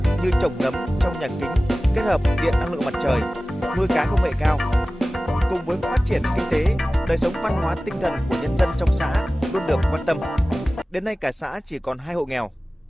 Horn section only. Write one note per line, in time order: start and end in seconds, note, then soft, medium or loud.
0.04 0.13 F3 loud
0.04 0.14 D4 loud
0.04 0.14 B4 loud
2.25 2.34 F3 loud
2.25 2.34 D4 loud
2.25 2.34 B4 loud
4.45 4.54 F3 medium
4.45 4.54 D4 loud
4.45 4.54 B4 loud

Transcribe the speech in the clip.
như trồng nấm trong nhà kính kết hợp điện năng lượng mặt trời, nuôi cá công nghệ cao. Cùng với phát triển kinh tế, đời sống văn hóa tinh thần của nhân dân trong xã luôn được quan tâm. Đến nay cả xã chỉ còn hai hộ nghèo.